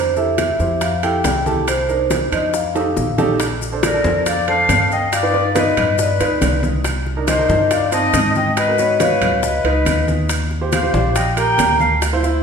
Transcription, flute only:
3.83 A#4
4.26 D5
4.49 F5
4.92 D#5
5.13 D5
5.57 B4
5.99 B4
7.27 C5
7.71 D5
7.92 D#5
8.36 D#5
8.57 B4
9.01 B4
9.44 B4
10.72 C5
11.15 D#5
11.37 G5
11.80 F5

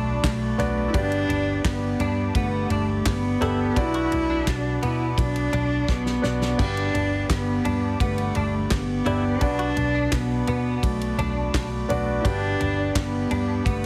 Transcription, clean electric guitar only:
Already playing: D4
1.29 D4
2.01 D4
2.36 B3
2.72 D4
3.42 E4
3.95 F#4
4.30 D4
4.83 B3
5.53 D4
6.94 D4
7.65 D4
8.01 B3
8.36 D4
9.06 E4
9.59 F#4
9.95 D4
10.48 B3
11.19 D4
12.60 D4
13.31 D4
13.65 B3

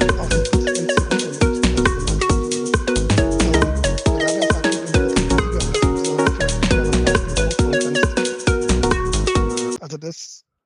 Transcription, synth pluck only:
0.01 C#5
0.31 B4
0.67 C#5
0.89 C#5
1.11 B4
1.41 A#4
1.86 F#4
2.21 F#4
2.87 B4
3.18 C#5
3.54 D#5
3.84 C#5
4.20 D#5
4.42 D#5
4.64 C#5
4.94 B4
5.38 G#4
5.74 G#4
6.40 C#5
6.71 B4
7.07 C#5
7.37 B4
7.73 C#5
7.95 C#5
8.17 B4
8.47 A#4
8.91 F#4
9.27 F#4

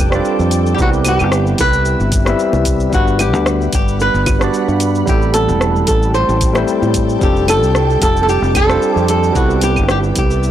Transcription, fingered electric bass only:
Already playing: F1
0.39 F2
0.79 C2
1.19 G1
1.59 C2
2.00 G1
2.53 C2
2.92 G1
3.33 D2
3.73 G1
4.14 G1
4.68 G2
5.07 A1
5.48 E1
5.88 A1
6.29 A1
6.82 A2
7.22 F1
7.62 C2
8.01 F1
8.42 F1
8.96 F2
9.35 C2
9.77 G1
10.16 C2

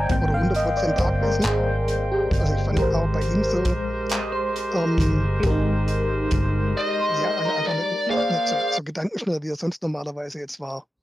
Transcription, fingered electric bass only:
0.11 G#1
0.99 G1
1.44 G#1
2.32 G1
2.78 G#1
3.66 A#1
4.99 G1
5.44 G#1
6.33 G1

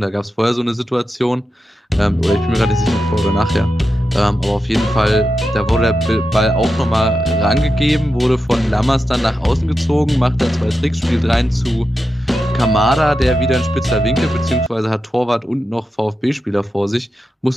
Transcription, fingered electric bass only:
1.92 E2
2.55 B1
2.86 E2
3.50 E2
3.81 B1
4.75 B1
5.69 E2
6.32 B1
6.63 E2
7.26 E2
7.58 B1
8.50 B1
9.46 E2
10.08 B1
10.40 E2
11.03 E2
11.34 B1
12.28 B1
13.22 E2
13.85 B1
14.15 E2

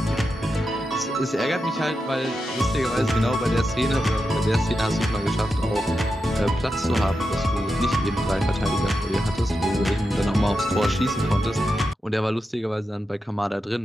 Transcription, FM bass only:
Already playing: A1
0.19 E1
0.43 G#1
2.61 A1
2.97 A2
3.09 A2
3.45 A1
3.81 A1
4.06 E1
4.30 G#1
4.54 A1
4.90 A1
5.27 A1
5.51 A2
5.63 A2
5.88 E2
6.24 D#1
6.48 E1
6.84 E2
6.96 E2
7.32 E1
7.69 E1
7.93 F#1
8.17 D#1
8.41 E1
8.78 E1
9.14 E1
9.38 E2
9.50 E2
9.74 B1
10.11 F1
10.35 F#1
10.71 F#2
10.83 F#2
11.19 G#1
11.56 G#1
11.80 F#1

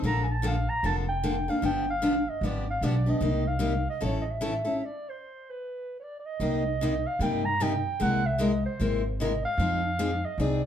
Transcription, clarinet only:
0.07 A#5
0.24 G#5
0.31 A5
0.47 F5
0.70 A#5
0.86 A5
1.09 G5
1.50 F5
1.65 G5
1.90 F5
2.29 D#5
2.45 D5
2.71 F5
2.84 D5
3.10 D#5
3.48 F5
3.90 D#5
4.05 C#5
4.21 D#5
4.31 E5
4.86 D5
5.09 C5
5.50 B4
6.00 C#5 D5
6.19 D5
6.25 D#5
7.07 F5
7.22 G5
7.45 A#5
7.62 G5
8.02 F#5
8.26 E5
8.42 D#5
8.66 C5
9.21 D#5
9.45 F5
10.25 D#5
10.40 D5

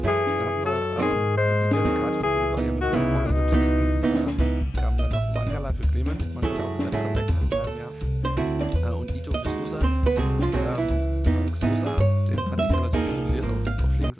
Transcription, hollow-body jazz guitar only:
0.04 F#3 A3 E4 G#4
0.99 F#3 C4 D#4
1.84 F#3 C4 D#4
2.57 E3 B3 D#4
2.92 E3 B3 D#4
3.52 E3 B3 D#4
4.03 E3 B3 D#4
4.39 E3 B3 D#4
4.78 F#5
4.99 D#5
5.13 E5
5.36 D#5
5.50 D5
6.43 F#3 A3 E4 G#4 A4
6.59 F#4
6.93 F#3 A3 E4 G#4
7.16 A4
7.52 C#5
7.67 A4
8.25 C5
8.37 D3 C4 E4 F#4
8.61 D5
8.75 B4
9.34 D#5
9.46 G#3 D#4 F#4
9.83 C4 C5
10.06 B3 B4
10.16 D3 G#3 C4 F#4 G#4
10.42 F3 F4
10.53 D3 F#3 G#3 C4 F#4
10.78 E3 E4
11.26 E3 B3 D#4
11.62 E3 B3 D#4
11.86 G#4
12.01 C#5
12.38 C5
12.59 E5
12.73 C5
12.93 F3 A#3 D#4 G#4
13.43 F3 A#3
13.67 F5
14.04 D#5

